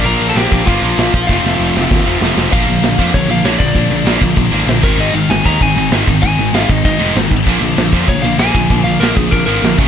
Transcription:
<<
  \new Staff \with { instrumentName = "Lead electric guitar" } { \time 4/4 \key f \mixolydian \tempo 4 = 194 <bes' bes''>8. <a' a''>16 <g' g''>4 <f' f''>2 | <f' f''>2. r4 | \key bes \mixolydian f''2 des''8 f''8 des''8 d''8~ | d''4. r2 bes'8 |
ees''8 f''8 aes''8 bes''8 aes''4 r4 | aes''4 f''8 ees''8 ees''4 r4 | r2 des''8 f''8 aes''4~ | aes''8 f''8 bes'8 aes'8 bes'8 bes'4 r8 | }
  \new Staff \with { instrumentName = "Distorted electric guitar" } { \clef bass \time 4/4 \key f \mixolydian <bes, f bes d'>2.~ <bes, f bes d'>8 r8 | <f, c f a c'>1 | \key bes \mixolydian <bes, f bes d'>2~ <bes, f bes d'>8 <bes, f bes d'>8 <bes, f bes d'>4 | <bes, f bes d'>2~ <bes, f bes d'>8 <bes, f bes d'>8 <bes, f bes d'>8 <aes, ees aes c' ees'>8~ |
<aes, ees aes c' ees'>2 <aes, ees aes c' ees'>8 <aes, ees aes c' ees'>4 <aes, ees aes c' ees'>8~ | <aes, ees aes c' ees'>2 <aes, ees aes c' ees'>8 <aes, ees aes c' ees'>4 r8 | <bes, d f bes d'>2~ <bes, d f bes d'>8 <bes, d f bes d'>8 <bes, d f bes d'>4 | <bes, d f bes d'>2~ <bes, d f bes d'>8 <bes, d f bes d'>8 <bes, d f bes d'>8 <ges, des ges bes des'>8 | }
  \new Staff \with { instrumentName = "Distorted electric guitar" } { \clef bass \time 4/4 \key f \mixolydian <bes, f bes>2 <bes, f bes>8 <bes, f bes>4 r8 | <f, c f>2~ <f, c f>8 <f, c f>8 <f, c f>4 | \key bes \mixolydian <bes, f bes>8 <bes, f>8 <bes, f>8 <bes, f bes>8 <bes, f>8 <bes, f>8 <bes, f bes>8 <bes, f>8 | <bes, f>8 <bes, f>8 <bes, f bes>8 <bes, f>8 <bes, f>8 <bes, f bes>8 <bes, f>8 <aes, ees aes>8 |
<aes, ees aes>8 <aes, ees>8 <aes, ees>8 <aes, ees aes>8 <aes, ees>8 <aes, ees>8 <aes, ees aes>8 <aes, ees>8 | <aes, ees>8 <aes, ees>8 <aes, ees aes>8 <aes, ees>8 <aes, ees>8 <aes, ees aes>8 <aes, ees>8 <aes, ees>8 | <bes, f bes>8 <bes, f>8 <bes, f>8 <bes, f bes>8 <bes, f>8 <bes, f>8 <bes, f bes>8 <bes, f>8 | <bes, f>8 <bes, f>8 <bes, f bes>8 <bes, f>8 <bes, f>8 <bes, f bes>8 <bes, f>8 <ges, des ges>8 | }
  \new Staff \with { instrumentName = "Distorted electric guitar" } { \clef bass \time 4/4 \key f \mixolydian <bes, f bes d'>2 <bes, f bes d'>8 <bes, f bes d'>4 r8 | <f, c f a c'>2~ <f, c f a c'>8 <f, c f a c'>8 <f, c f a c'>4 | \key bes \mixolydian <bes, d f>8 <bes, d>8 <bes, d>8 <bes, d f>8 <bes, d>8 <bes, d>8 <bes, d f>8 <bes, d>8 | <bes, d>8 <bes, d>8 <bes, d f>8 <bes, d>8 <bes, d>8 <bes, d f>8 <bes, d>8 <aes, ees aes>8 |
<aes, ees aes>8 <aes, ees>8 <aes, ees>8 <aes, ees aes>8 <aes, ees>8 <aes, ees>8 <aes, ees aes>8 <aes, ees>8 | <aes, ees>8 <aes, ees>8 <aes, ees aes>8 <aes, ees>8 <aes, ees>8 <aes, ees aes>8 <aes, ees>8 <aes, ees>8 | <bes, d f>8 <bes, d>8 <bes, d>8 <bes, d f>8 <bes, d>8 <bes, d>8 <bes, d f>8 <bes, d>8 | <bes, d>8 <bes, d>8 <bes, d f>8 <bes, d>8 <bes, d>8 <bes, d f>8 <bes, d>8 <ges, des ges>8 | }
  \new Staff \with { instrumentName = "Picked electric bass" } { \clef bass \time 4/4 \key f \mixolydian bes,,8 bes,,8 bes,,8 bes,,8 g,,8 bes,,8 bes,,8 bes,,8 | f,,8 f,,8 f,,8 f,,8 ees,8 f,,8 f,,8 f,,8 | \key bes \mixolydian bes,,8 bes,,8 bes,,8 f,8 bes,,8 bes,,8 bes,,8 bes,,8 | bes,,8 bes,,8 bes,,8 bes,,8 bes,,8 aes,,8 bes,,8 aes,,8 |
aes,,8 aes,,8 aes,,8 ees,8 aes,,8 aes,,8 aes,,8 aes,,8 | aes,,8 aes,,8 aes,,8 aes,,8 aes,,8 f,,8 aes,,8 aes,,8 | bes,,8 bes,,8 bes,,8 f,8 bes,,8 bes,,8 bes,,8 bes,,8 | bes,,8 bes,,8 bes,,8 bes,,8 bes,,8 aes,,8 bes,,8 ges,,8 | }
  \new DrumStaff \with { instrumentName = "Drums" } \drummode { \time 4/4 r4 <hho sn>8 bd8 <hho bd>4 <hho sn>8 bd8 | <bd sn>8 sn8 r8 sn8 <bd sn>4 sn8 sn8 | <cymc bd>4 <cymc sn>8 bd8 <cymc bd>4 <cymc sn>8 bd8 | <cymc bd>4 <cymc sn>8 bd8 <cymc bd>4 <cymc sn>8 bd8 |
cymc4 <cymc sn>8 bd8 <cymc bd>4 <cymc sn>8 bd8 | <cymc bd>4 <cymc sn>8 bd8 <cymc bd>4 <cymc sn>8 bd8 | <cymc bd>4 <cymc sn>8 bd8 <cymc bd>4 <cymc sn>8 bd8 | <cymc bd>4 <cymc sn>8 bd8 <cymc bd>4 <cymc sn>8 <cymc bd>8 | }
>>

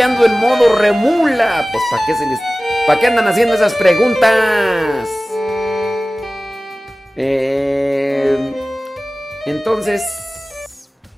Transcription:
\new Staff \with { instrumentName = "Violin" } { \time 3/4 \key g \minor \tempo 4 = 68 g''8 ees''8 f''8 g''8 b''16 a''8 fis''16 | <bes' g''>8 f''8 ees''16 d''8 c''16 bes'8 a'8 | <g a'>4 g'4 r4 | \key c \minor <c' ees''>8 c''8 d''8 ees''8 f''16 e''8 d''16 | }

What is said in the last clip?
ando en modo remula. Pues ¿para qué se les... ¿Para qué andan haciendo esas preguntas? Eh, entonces...